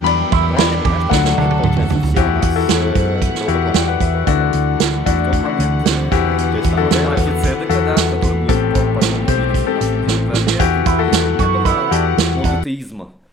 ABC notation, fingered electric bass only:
X:1
M:4/4
L:1/16
Q:1/4=114
K:Em
V:1 name="Fingered electric bass" clef=bass
E,,2 E,,2 E,,2 E,,2 D,,2 D,,2 D,,2 D,,2 | E,,2 E,,2 E,,2 F,,3 z E,,2 E,,2 E,,2 | D,,2 D,,2 D,,2 E,,3 z D,,2 D,,2 E,,2- | E,,2 E,,2 E,,2 E,,3 z E,,2 E,,2 E,,2 |
A,,,2 A,,,2 A,,,2 B,,,3 z A,,,2 A,,,2 A,,,2 | E,,2 E,,2 E,,2 F,,3 z E,,2 E,,2 E,,2 |]